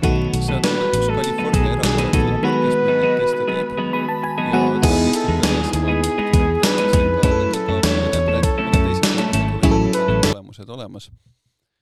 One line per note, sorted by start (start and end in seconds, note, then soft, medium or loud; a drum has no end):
0.02 0.26 B1 loud
0.02 2.09 D#3 medium
0.02 0.31 F#3 medium
0.02 2.09 A3 medium
0.02 0.31 B3 medium
0.02 2.10 B3 medium
0.02 0.31 D#4 medium
0.02 2.10 F#4 medium
0.02 0.31 A4 medium
0.02 kick loud
0.02 closed hi-hat medium
0.33 0.56 B1 medium
0.33 muted clean electric guitar stroke soft
0.33 closed hi-hat medium
0.48 0.60 F#3 soft
0.48 0.60 B3 medium
0.48 0.60 D#4 medium
0.48 0.60 A4 medium
0.63 0.78 F#3 medium
0.63 0.78 B3 medium
0.63 0.77 D#4 medium
0.63 0.77 A4 medium
0.63 1.11 B4 loud
0.63 snare loud
0.63 closed hi-hat medium
0.78 muted clean electric guitar stroke soft
0.93 1.16 A1 medium
0.93 muted clean electric guitar stroke soft
0.93 closed hi-hat medium
1.08 1.20 F#3 soft
1.08 1.20 B3 medium
1.08 1.20 D#4 medium
1.08 1.20 A4 medium
1.08 1.56 A4 loud
1.23 muted clean electric guitar stroke soft
1.23 closed hi-hat medium
1.38 1.52 F#3 medium
1.38 1.52 B3 medium
1.38 1.53 D#4 medium
1.38 1.53 A4 medium
1.53 1.76 B1 medium
1.53 1.65 F#3 medium
1.53 1.65 B3 medium
1.53 1.65 D#4 medium
1.53 1.84 G#4 medium
1.53 1.65 A4 medium
1.53 kick medium
1.53 closed hi-hat medium
1.68 muted clean electric guitar stroke soft
1.83 2.06 B1 medium
1.83 2.16 G#4 medium
1.83 muted clean electric guitar stroke soft
1.83 snare loud
1.83 closed hi-hat medium
1.98 2.10 F#3 soft
1.98 2.10 B3 medium
1.98 2.10 D#4 medium
1.98 2.10 A4 medium
1.98 closed hi-hat medium
2.13 2.36 A#1 loud
2.13 2.41 D#3 soft
2.13 2.28 F#3 medium
2.13 2.43 A3 soft
2.13 2.27 B3 medium
2.13 2.43 B3 soft
2.13 2.27 D#4 medium
2.13 2.43 F#4 medium
2.13 2.27 A4 medium
2.13 2.46 A4 medium
2.13 kick medium
2.13 closed hi-hat medium
2.28 muted clean electric guitar stroke soft
2.42 4.49 D#3 medium
2.42 2.71 F#3 medium
2.42 4.49 G#3 medium
2.42 2.71 B3 medium
2.42 4.50 B3 medium
2.42 2.71 D#4 medium
2.42 4.50 F#4 medium
2.42 2.71 G#4 medium
2.42 4.24 B4 loud
2.73 muted clean electric guitar stroke soft
2.88 3.00 F#3 soft
2.88 3.00 B3 medium
2.88 3.00 D#4 medium
2.88 3.00 G#4 medium
3.02 3.18 F#3 medium
3.02 3.18 B3 medium
3.02 3.18 D#4 medium
3.02 3.17 G#4 loud
3.18 muted clean electric guitar stroke soft
3.33 muted clean electric guitar stroke soft
3.48 3.60 F#3 soft
3.48 3.60 B3 medium
3.48 3.60 D#4 medium
3.48 3.60 G#4 medium
3.63 muted clean electric guitar stroke soft
3.78 3.91 F#3 medium
3.78 3.92 B3 medium
3.78 3.92 D#4 medium
3.78 3.93 G#4 medium
3.93 4.05 F#3 medium
3.93 4.05 B3 medium
3.93 4.05 D#4 medium
3.93 4.05 G#4 medium
3.93 4.07 B5 medium
4.08 4.22 A5 medium
4.08 muted clean electric guitar stroke soft
4.23 4.51 G#5 medium
4.23 muted clean electric guitar stroke soft
4.38 4.50 F#3 soft
4.38 4.50 B3 medium
4.38 4.50 D#4 medium
4.38 4.50 G#4 medium
4.53 4.83 D#3 medium
4.53 4.68 F#3 medium
4.53 4.83 G#3 medium
4.53 4.68 B3 medium
4.53 4.82 B3 medium
4.53 4.67 D#4 medium
4.53 4.84 F#4 medium
4.53 4.67 G#4 medium
4.53 4.81 F#5 medium
4.68 muted clean electric guitar stroke medium
4.82 5.06 E2 loud
4.82 5.11 G#3 medium
4.82 7.19 B3 medium
4.82 5.11 B3 medium
4.82 5.11 D#4 medium
4.82 7.20 D#4 medium
4.82 7.19 E4 medium
4.82 5.11 G#4 medium
4.82 7.20 G#4 medium
4.82 kick loud
4.82 closed hi-hat medium
4.82 crash loud
5.13 5.37 A4 medium
5.13 muted clean electric guitar stroke soft
5.13 closed hi-hat medium
5.28 5.40 E2 loud
5.28 5.40 G#3 medium
5.28 5.40 B3 medium
5.28 5.40 D#4 medium
5.28 5.40 G#4 medium
5.37 5.46 A4 medium
5.43 5.66 D#2 medium
5.43 5.58 G#3 medium
5.43 5.57 B3 medium
5.43 5.57 D#4 medium
5.43 5.57 G#4 medium
5.43 5.74 G#4 medium
5.43 snare loud
5.43 closed hi-hat medium
5.43 tambourine medium
5.58 muted clean electric guitar stroke medium
5.73 6.07 D#2 medium
5.73 6.66 G#4 loud
5.73 muted clean electric guitar stroke soft
5.73 closed hi-hat medium
5.88 6.00 G#3 medium
5.88 6.00 B3 medium
5.88 6.00 D#4 medium
5.88 6.00 G#4 medium
6.03 muted clean electric guitar stroke soft
6.03 closed hi-hat medium
6.18 6.32 G#3 medium
6.18 6.32 B3 medium
6.18 6.33 D#4 medium
6.18 6.33 G#4 medium
6.33 6.56 E2 medium
6.33 6.45 G#3 medium
6.33 6.45 B3 medium
6.33 6.45 D#4 medium
6.33 6.45 G#4 medium
6.33 kick medium
6.33 closed hi-hat medium
6.48 muted clean electric guitar stroke medium
6.63 7.23 B4 loud
6.63 muted clean electric guitar stroke soft
6.63 snare loud
6.63 closed hi-hat medium
6.63 tambourine medium
6.78 6.90 G#3 medium
6.78 6.90 B3 soft
6.78 6.90 D#4 medium
6.78 6.90 G#4 medium
6.78 closed hi-hat medium
6.93 7.16 F2 medium
6.93 7.08 G#3 medium
6.93 7.08 B3 medium
6.93 7.07 D#4 medium
6.93 7.07 G#4 medium
6.93 kick medium
6.93 closed hi-hat medium
7.08 muted clean electric guitar stroke soft
7.23 7.46 F#2 loud
7.23 9.59 F#3 medium
7.23 7.51 A3 medium
7.23 7.51 C#4 medium
7.23 9.59 C#4 medium
7.23 7.51 E4 medium
7.23 9.60 E4 medium
7.23 7.31 G#4 medium
7.23 7.51 A4 medium
7.23 7.56 B4 loud
7.23 kick loud
7.23 closed hi-hat medium
7.31 9.63 A4 medium
7.53 7.86 A4 medium
7.53 muted clean electric guitar stroke soft
7.53 closed hi-hat medium
7.68 7.80 F#2 medium
7.68 7.81 A3 medium
7.68 7.80 C#4 medium
7.68 7.80 E4 medium
7.68 7.80 A4 medium
7.83 8.06 E2 loud
7.83 7.98 A3 medium
7.83 7.98 C#4 medium
7.83 7.98 E4 medium
7.83 7.97 A4 loud
7.83 8.45 C#5 loud
7.83 snare loud
7.83 closed hi-hat medium
7.83 tambourine medium
7.98 muted clean electric guitar stroke soft
8.13 8.47 E2 loud
8.13 muted clean electric guitar stroke soft
8.13 closed hi-hat medium
8.28 8.40 A3 soft
8.28 8.40 C#4 medium
8.28 8.40 E4 medium
8.28 8.40 A4 medium
8.43 9.04 A4 medium
8.43 muted clean electric guitar stroke soft
8.43 kick medium
8.43 closed hi-hat medium
8.58 8.71 A3 medium
8.58 8.72 C#4 medium
8.58 8.72 E4 medium
8.58 8.73 A4 medium
8.73 8.96 F#2 medium
8.73 8.85 A3 medium
8.73 8.85 C#4 medium
8.73 8.85 E4 medium
8.73 8.85 A4 medium
8.73 kick loud
8.73 closed hi-hat medium
8.88 muted clean electric guitar stroke medium
9.03 muted clean electric guitar stroke soft
9.03 snare loud
9.03 closed hi-hat medium
9.03 tambourine medium
9.18 9.30 A3 soft
9.18 9.30 C#4 medium
9.18 9.30 E4 medium
9.18 9.30 A4 medium
9.18 closed hi-hat medium
9.33 9.56 G#1 medium
9.33 9.48 A3 medium
9.33 9.48 C#4 medium
9.33 9.48 E4 medium
9.33 9.47 A4 medium
9.33 closed hi-hat medium
9.48 muted clean electric guitar stroke soft
9.62 9.86 A1 loud
9.62 10.33 F#3 medium
9.62 9.91 F#3 medium
9.62 10.33 C#4 medium
9.62 9.91 C#4 medium
9.62 9.91 E4 loud
9.62 10.33 E4 medium
9.62 9.71 G#4 medium
9.62 9.91 A4 loud
9.62 kick loud
9.62 closed hi-hat medium
9.71 10.33 A4 medium
9.93 10.22 B4 medium
9.93 muted clean electric guitar stroke soft
9.93 closed hi-hat medium
10.08 10.20 A1 loud
10.08 10.20 F#3 medium
10.08 10.20 C#4 medium
10.08 10.20 E4 medium
10.08 10.20 A4 medium
10.23 10.33 F#1 medium
10.23 10.33 F#3 medium
10.23 10.33 C#4 medium
10.23 10.33 E4 loud
10.23 10.33 A4 loud
10.23 10.33 A4 medium
10.23 snare loud
10.23 closed hi-hat medium
10.23 tambourine medium